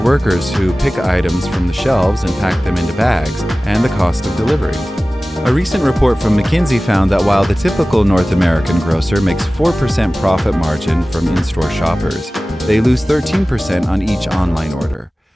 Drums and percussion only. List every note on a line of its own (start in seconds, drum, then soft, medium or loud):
0.06 kick loud
0.06 closed hi-hat medium
0.06 ride medium
0.06 shaker soft
0.20 closed hi-hat soft
0.20 shaker soft
0.30 open hi-hat loud
0.30 ride medium
0.30 shaker medium
0.44 closed hi-hat soft
0.44 ride soft
0.44 shaker soft
0.55 kick loud
0.55 snare loud
0.55 clap loud
0.55 closed hi-hat loud
0.55 ride medium
0.55 shaker soft
0.69 snare soft
0.69 closed hi-hat soft
0.69 shaker soft
0.80 open hi-hat loud
0.80 ride medium
0.80 shaker medium
0.93 closed hi-hat soft
0.93 ride soft
0.93 shaker soft
1.04 kick loud
1.04 closed hi-hat medium
1.04 ride medium
1.04 shaker soft
1.18 shaker soft
1.29 open hi-hat loud
1.29 ride medium
1.29 shaker medium
1.43 ride soft
1.43 shaker soft
1.53 kick loud
1.53 snare loud
1.53 clap loud
1.53 closed hi-hat medium
1.53 ride medium
1.53 shaker soft
1.67 closed hi-hat soft
1.67 shaker soft
1.78 open hi-hat loud
1.78 ride medium
1.78 shaker medium
1.92 closed hi-hat soft
1.92 ride soft
1.92 shaker soft
2.03 kick loud
2.03 closed hi-hat medium
2.03 ride medium
2.03 shaker soft
2.16 closed hi-hat soft
2.16 shaker soft
2.27 open hi-hat loud
2.27 ride medium
2.27 shaker medium
2.41 closed hi-hat soft
2.41 shaker soft
2.52 kick loud
2.52 snare loud
2.52 clap loud
2.52 closed hi-hat medium
2.52 ride medium
2.52 shaker soft
2.65 closed hi-hat soft
2.65 shaker soft
2.76 open hi-hat loud
2.76 ride medium
2.76 shaker medium
2.90 shaker soft
3.01 kick loud
3.01 closed hi-hat medium
3.01 ride medium
3.01 shaker soft
3.15 snare medium
3.15 shaker soft
3.26 open hi-hat loud
3.26 ride medium
3.26 shaker medium
3.39 closed hi-hat soft
3.39 shaker soft
3.50 kick loud
3.50 snare loud
3.50 clap loud
3.50 closed hi-hat medium
3.50 ride medium
3.50 shaker soft
3.64 closed hi-hat soft
3.64 ride soft
3.64 shaker soft
3.75 open hi-hat medium
3.75 ride medium
3.75 shaker medium
3.88 closed hi-hat soft
3.88 shaker soft
3.99 kick loud
3.99 closed hi-hat medium
3.99 ride medium
3.99 shaker soft
4.13 closed hi-hat soft
4.13 shaker soft
4.24 open hi-hat loud
4.24 ride medium
4.24 shaker medium
4.38 closed hi-hat soft
4.38 ride soft
4.38 shaker soft
4.48 kick loud
4.48 snare loud
4.48 clap loud
4.48 closed hi-hat medium
4.48 ride medium
4.48 shaker soft
4.62 snare soft
4.62 closed hi-hat soft
4.62 shaker soft
4.73 open hi-hat medium
4.73 ride medium
4.73 shaker medium
4.87 closed hi-hat soft
4.87 ride soft
4.87 shaker soft
4.98 kick loud
4.98 closed hi-hat medium
4.98 ride medium
4.98 shaker soft
5.12 shaker soft
5.22 open hi-hat loud
5.22 ride medium
5.22 shaker medium
5.36 ride soft
5.36 shaker soft
5.47 kick loud
5.47 snare loud
5.47 clap loud
5.47 closed hi-hat medium
5.47 ride medium
5.47 shaker soft
5.61 closed hi-hat soft
5.61 shaker soft
5.71 open hi-hat medium
5.71 ride medium
5.71 shaker medium
5.85 closed hi-hat soft
5.85 ride soft
5.85 shaker soft
5.96 kick loud
5.96 closed hi-hat medium
5.96 ride medium
5.96 shaker soft
6.10 closed hi-hat soft
6.10 shaker soft
6.21 open hi-hat loud
6.21 ride medium
6.21 shaker medium
6.34 closed hi-hat soft
6.34 shaker soft
6.45 kick loud
6.45 snare loud
6.45 clap loud
6.45 closed hi-hat medium
6.45 ride medium
6.45 shaker soft
6.59 closed hi-hat soft
6.59 shaker soft
6.70 open hi-hat loud
6.70 ride medium
6.70 shaker medium
6.84 closed hi-hat soft
6.84 shaker soft
6.94 kick loud
6.94 closed hi-hat loud
6.94 ride medium
6.94 shaker soft
7.08 snare medium
7.08 shaker soft
7.19 open hi-hat loud
7.19 ride medium
7.19 shaker medium
7.33 closed hi-hat soft
7.33 shaker soft
7.43 kick loud
7.43 snare loud
7.43 clap loud
7.43 closed hi-hat medium
7.43 ride medium
7.43 shaker soft
7.57 closed hi-hat soft
7.57 ride soft
7.57 shaker soft
7.68 open hi-hat medium
7.68 ride medium
7.68 shaker medium
7.82 closed hi-hat soft
7.82 shaker soft
7.93 kick loud
7.93 closed hi-hat medium
7.93 ride medium
7.93 shaker soft
8.06 closed hi-hat soft
8.06 shaker soft
8.17 open hi-hat loud
8.17 ride medium
8.17 shaker medium
8.31 closed hi-hat soft
8.31 ride soft
8.31 shaker soft
8.42 kick loud
8.42 snare loud
8.42 clap loud
8.42 closed hi-hat medium
8.42 ride medium
8.42 shaker soft
8.56 snare soft
8.56 closed hi-hat soft
8.56 shaker soft
8.66 open hi-hat medium
8.66 ride medium
8.66 shaker medium
8.80 closed hi-hat soft
8.80 ride soft
8.80 shaker soft
8.91 kick loud
8.91 closed hi-hat loud
8.91 ride medium
8.91 shaker soft
9.05 shaker soft
9.16 open hi-hat loud
9.16 ride medium
9.16 shaker medium
9.29 closed hi-hat soft
9.29 ride soft
9.29 shaker soft
9.40 kick loud
9.40 snare loud
9.40 clap loud
9.40 closed hi-hat medium
9.40 ride medium
9.40 shaker soft
9.54 closed hi-hat soft
9.54 shaker soft
9.65 open hi-hat medium
9.65 ride medium
9.65 shaker medium
9.79 closed hi-hat soft
9.79 ride soft
9.79 shaker soft
9.89 kick loud
9.89 closed hi-hat loud
9.89 ride medium
9.89 shaker soft
10.03 closed hi-hat soft
10.03 shaker soft
10.14 open hi-hat loud
10.14 ride medium
10.14 shaker medium
10.28 closed hi-hat soft
10.28 shaker soft
10.38 kick loud
10.38 snare loud
10.38 clap loud
10.38 closed hi-hat loud
10.38 ride medium
10.38 shaker soft
10.52 closed hi-hat soft
10.52 shaker soft
10.63 open hi-hat medium
10.63 ride medium
10.63 shaker medium
10.77 closed hi-hat soft
10.77 shaker soft
10.88 kick loud
10.88 closed hi-hat loud
10.88 ride medium
10.88 shaker soft
11.01 snare medium
11.01 shaker soft
11.12 open hi-hat loud
11.12 ride medium
11.12 shaker medium
11.26 closed hi-hat soft
11.26 shaker soft
11.37 kick loud
11.37 snare loud
11.37 clap loud
11.37 closed hi-hat loud
11.37 ride medium
11.37 shaker soft
11.51 closed hi-hat soft
11.51 ride soft
11.51 shaker soft
11.62 open hi-hat medium
11.62 ride medium
11.62 shaker medium
11.75 closed hi-hat soft
11.75 shaker soft
11.86 closed hi-hat loud
11.86 ride medium
11.86 shaker soft
12.00 closed hi-hat soft
12.00 shaker soft
12.11 open hi-hat loud
12.11 ride medium
12.11 shaker medium
12.24 closed hi-hat soft
12.24 ride soft
12.24 shaker soft
12.35 snare loud
12.35 clap loud
12.35 closed hi-hat loud
12.35 ride medium
12.35 shaker soft
12.49 snare soft
12.49 closed hi-hat soft
12.49 shaker soft
12.60 open hi-hat medium
12.60 ride medium
12.60 shaker medium
12.74 closed hi-hat soft
12.74 ride soft
12.74 shaker soft
12.84 kick loud
12.84 closed hi-hat loud
12.84 ride medium
12.84 crash loud
12.84 shaker soft
12.98 closed hi-hat soft
13.09 open hi-hat loud
13.09 ride medium
13.09 shaker medium
13.23 closed hi-hat soft
13.23 ride soft
13.23 shaker soft
13.34 kick loud
13.34 snare loud
13.34 clap loud
13.34 closed hi-hat medium
13.34 ride medium
13.34 shaker soft
13.47 closed hi-hat soft
13.58 open hi-hat medium
13.58 ride medium
13.58 shaker medium
13.72 ride soft
13.72 shaker soft
13.83 kick loud
13.83 closed hi-hat medium
13.83 ride medium
13.83 shaker soft
13.97 closed hi-hat soft
14.07 open hi-hat loud
14.07 ride medium
14.07 shaker medium
14.21 shaker soft
14.32 kick loud
14.32 snare loud
14.32 clap loud
14.32 closed hi-hat medium
14.32 ride medium
14.32 shaker soft
14.46 closed hi-hat soft
14.57 open hi-hat medium
14.57 ride medium
14.57 shaker medium
14.70 closed hi-hat soft
14.70 shaker soft
14.81 kick loud
14.81 closed hi-hat medium
14.81 ride medium
14.81 shaker soft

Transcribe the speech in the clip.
workers who pick items from the shelves and pack them into bags, and the cost of delivery. A recent report from McKinsey found that while the typical North American grocer makes 4% profit margin from in store shoppers, they lose 13% on each online order.